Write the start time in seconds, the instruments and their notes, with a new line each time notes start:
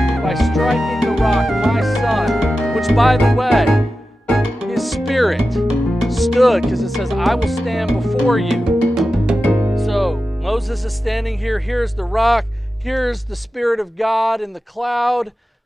Already playing: upright bass C2, grand piano C3 C4, baritone saxophone F3, flute G#5
0.08 high bongo, high conga, high timbale
0.17 baritone saxophone C#3, flute F5
0.24 baritone saxophone D#3, grand piano D#3 D#4, flute G5, high bongo, high conga
0.40 upright bass D#2, high bongo, low bongo, high conga, high timbale, low timbale, claves
0.55 baritone saxophone C3, grand piano D#3 D#4, flute D#5, high conga
0.71 grand piano D#3 D#4, baritone saxophone G3, flute A#5, high bongo, high conga, high timbale
0.86 high conga
1.02 baritone saxophone D#3, grand piano G3 G4, flute G5, high bongo, high conga, high timbale, low timbale, claves
1.17 upright bass A#1, baritone saxophone D#3, flute G5, high bongo, high conga, high timbale
1.33 grand piano D#4 D#5, high bongo, high conga, high timbale, claves
1.49 upright bass A#1, baritone saxophone C#3, grand piano G3 G4, flute F5, high bongo, high conga
1.64 upright bass G#1, high bongo, low bongo, high conga, high timbale, low timbale
1.80 baritone saxophone G#2, grand piano C4 C5, flute C5
1.95 baritone saxophone F3, flute G#5, high bongo, high conga, high timbale, claves
2.11 grand piano G#3 G#4, high conga, high timbale
2.26 baritone saxophone C3, flute F5, high bongo, high conga, low timbale
2.42 upright bass D#2, grand piano D#3 D#4, high bongo, high timbale, claves
2.58 baritone saxophone C3, flute D#5, high bongo, high conga, high timbale
2.73 grand piano G#3 G#4, high bongo, high conga
2.89 upright bass G#1, high bongo, low bongo, high conga, high timbale, low timbale, claves
3.04 grand piano D#3 D#4
3.20 upright bass G#1, baritone saxophone D#3, grand piano D#4 F4 G#4, flute G#5, high bongo, high conga, high timbale, claves
3.50 upright bass G#1, baritone saxophone D#3, grand piano D#4 F4 G#4, flute G#5, high bongo, high conga, high timbale, claves
3.66 upright bass G#1, baritone saxophone D#3, grand piano D#4 F4 G#4, flute G#5, high bongo, high conga, high timbale, claves
4.28 upright bass G#1, baritone saxophone D#3, grand piano D#4 F4 G#4, flute G#5, high bongo, high conga, high timbale, claves
4.44 high bongo, high conga, high timbale, claves
4.61 grand piano G3 G4, high conga, high timbale
4.76 grand piano D#4 D#5, high bongo, high conga, low timbale
4.92 upright bass F2, grand piano C4 C5, high bongo, high timbale, claves
5.08 high bongo, high conga, high timbale
5.23 grand piano D#4 D#5, high bongo, high conga
5.39 upright bass A#1, high bongo, low bongo, high conga, high timbale, low timbale, claves
5.55 grand piano G#3 G#4, high conga
5.70 grand piano C#3 C#4, high bongo, high conga, high timbale
5.86 grand piano F3 F4, high conga
6.01 high bongo, high conga, high timbale, low timbale, claves
6.17 upright bass D#2, grand piano A#3 A#4, high bongo, high conga, high timbale
6.33 high bongo, high conga, high timbale, claves
6.48 grand piano D#4 D#5, high bongo, high conga
6.63 upright bass C2, high bongo, low bongo, high conga, high timbale, low timbale
6.79 grand piano A#3 A#4, high conga
6.94 high bongo, high conga, high timbale, claves
7.11 grand piano G3 G4, high conga, high timbale
7.26 grand piano D#4 D#5, high bongo, high conga, low timbale
7.42 upright bass F2, grand piano C4 C5, high bongo, high timbale, claves
7.57 high bongo, high conga, high timbale
7.73 grand piano D#4 D#5, high bongo, high conga
7.88 upright bass A#1, high bongo, low bongo, high conga, high timbale, low timbale, claves
8.04 grand piano G#3 G#4, high conga
8.19 grand piano C#3 C#4, high bongo, high conga, high timbale
8.36 grand piano F3 F4, high conga
8.51 high bongo, high conga, high timbale, low timbale, claves
8.66 upright bass D#2, grand piano A#3 A#4, high bongo, high conga, high timbale
8.82 high bongo, high conga, high timbale, claves
8.97 grand piano D#4 D#5, high bongo, low conga, high timbale
9.13 upright bass G#1, high bongo, low bongo, low conga, low timbale
9.29 grand piano C4 C5, low conga, low timbale
9.44 upright bass G#1, grand piano G#3 D#4 F4 G#4 A#4 C5, low bongo, low conga, low timbale, claves